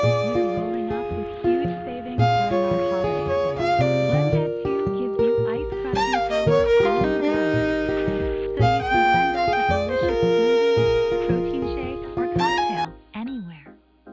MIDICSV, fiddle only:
0, 0, Header, 1, 2, 480
1, 0, Start_track
1, 0, Tempo, 536193
1, 32, Time_signature, 4, 2, 24, 8
1, 11501, End_track
2, 0, Start_track
2, 0, Title_t, "Fiddle"
2, 0, Program_c, 0, 110
2, 0, Note_on_c, 0, 74, 119
2, 495, Note_off_c, 0, 74, 0
2, 1971, Note_on_c, 0, 77, 96
2, 2249, Note_off_c, 0, 77, 0
2, 2257, Note_on_c, 0, 73, 86
2, 2901, Note_off_c, 0, 73, 0
2, 2934, Note_on_c, 0, 73, 93
2, 3204, Note_off_c, 0, 73, 0
2, 3209, Note_on_c, 0, 77, 102
2, 3410, Note_on_c, 0, 74, 97
2, 3424, Note_off_c, 0, 77, 0
2, 3870, Note_off_c, 0, 74, 0
2, 5332, Note_on_c, 0, 82, 107
2, 5506, Note_on_c, 0, 77, 105
2, 5520, Note_off_c, 0, 82, 0
2, 5641, Note_off_c, 0, 77, 0
2, 5646, Note_on_c, 0, 75, 96
2, 5798, Note_off_c, 0, 75, 0
2, 5818, Note_on_c, 0, 73, 107
2, 5964, Note_off_c, 0, 73, 0
2, 5973, Note_on_c, 0, 70, 105
2, 6136, Note_on_c, 0, 65, 95
2, 6149, Note_off_c, 0, 70, 0
2, 6301, Note_on_c, 0, 63, 97
2, 6314, Note_off_c, 0, 65, 0
2, 6446, Note_off_c, 0, 63, 0
2, 6454, Note_on_c, 0, 63, 101
2, 7378, Note_off_c, 0, 63, 0
2, 7715, Note_on_c, 0, 77, 101
2, 7872, Note_off_c, 0, 77, 0
2, 7891, Note_on_c, 0, 79, 114
2, 8351, Note_off_c, 0, 79, 0
2, 8382, Note_on_c, 0, 77, 103
2, 8531, Note_on_c, 0, 79, 101
2, 8545, Note_off_c, 0, 77, 0
2, 8691, Note_on_c, 0, 74, 99
2, 8704, Note_off_c, 0, 79, 0
2, 8840, Note_off_c, 0, 74, 0
2, 8866, Note_on_c, 0, 72, 95
2, 9026, Note_on_c, 0, 70, 121
2, 9040, Note_off_c, 0, 72, 0
2, 10415, Note_off_c, 0, 70, 0
2, 11093, Note_on_c, 0, 82, 110
2, 11261, Note_on_c, 0, 80, 99
2, 11274, Note_off_c, 0, 82, 0
2, 11403, Note_off_c, 0, 80, 0
2, 11426, Note_on_c, 0, 80, 90
2, 11501, Note_off_c, 0, 80, 0
2, 11501, End_track
0, 0, End_of_file